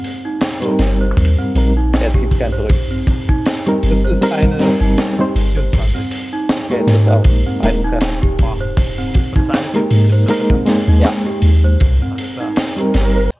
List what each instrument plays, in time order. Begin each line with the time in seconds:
Already playing: celesta C4
0.04 open hi-hat
0.25 celesta D#4
0.41 snare, open hi-hat
0.62 reed electric piano G3 C4 D#4, celesta G4, closed hi-hat
0.66 reed electric piano A#4
0.79 808-style bass G1, snare, open hi-hat
1.01 celesta C5
1.17 808-style bass D#2, kick, open hi-hat
1.39 celesta C4
1.55 808-style bass A#1, reed electric piano G3 C4 D#4 A#4, open hi-hat
1.77 celesta D#4
1.94 snare, open hi-hat
2.14 celesta G4, kick
2.31 kick, open hi-hat
2.52 celesta C5
2.69 kick, open hi-hat
2.90 celesta C4
3.07 kick, open hi-hat
3.29 celesta D#4, kick
3.46 snare, open hi-hat
3.66 reed electric piano G3 C4 D#4 A#4, celesta G4, closed hi-hat
3.83 808-style bass G1, open hi-hat
4.05 celesta C5
4.21 reed electric piano G3 C4 D#4 A#4, open hi-hat
4.42 celesta C4, kick
4.59 reed electric piano G3 C4 D#4 A#4, snare, open hi-hat
4.80 808-style bass G1, celesta D#4
4.98 snare, open hi-hat
5.19 reed electric piano G3 C4 D#4 C5, celesta G4
5.35 808-style bass G1, open hi-hat
5.57 celesta C5
5.73 808-style bass G#1, kick, open hi-hat
5.95 celesta C4
6.11 open hi-hat
6.33 celesta D#4
6.49 snare, open hi-hat
6.70 reed electric piano G#3 A#3 D#4 A#4, celesta G4, closed hi-hat
6.87 808-style bass G#2, snare, open hi-hat
7.08 celesta C5
7.24 808-style bass A#1, kick, open hi-hat
7.46 celesta C4
7.63 808-style bass D#1, reed electric piano G#3 A#3 D#4 A#4, open hi-hat
7.84 celesta D#4
8.01 snare, open hi-hat
8.22 celesta G4, kick
8.39 kick, open hi-hat
8.60 celesta C5
8.77 kick, open hi-hat
8.98 celesta C4
9.14 kick, open hi-hat
9.36 celesta D#4, kick
9.54 snare, open hi-hat
9.74 reed electric piano G#3 A#3 D#4 A#4, celesta G4, closed hi-hat
9.90 808-style bass G#2, open hi-hat
10.12 celesta C5
10.28 reed electric piano G#3 A#3 D#4 A#4, open hi-hat
10.50 celesta C4, kick
10.66 reed electric piano G#3 A#3 D#4, snare, open hi-hat
10.88 808-style bass D#2, celesta D#4
11.04 snare, open hi-hat
11.26 celesta G4
11.42 808-style bass D#2, open hi-hat
11.64 celesta C5
11.80 808-style bass C2, synth texture A#3 A#4, kick, open hi-hat
12.02 celesta C4
12.18 open hi-hat
12.40 celesta D#4
12.56 snare, open hi-hat
12.76 reed electric piano G3 C4 D#4, celesta G4, closed hi-hat
12.81 reed electric piano A#4
12.94 808-style bass G1, snare, open hi-hat
13.16 celesta C5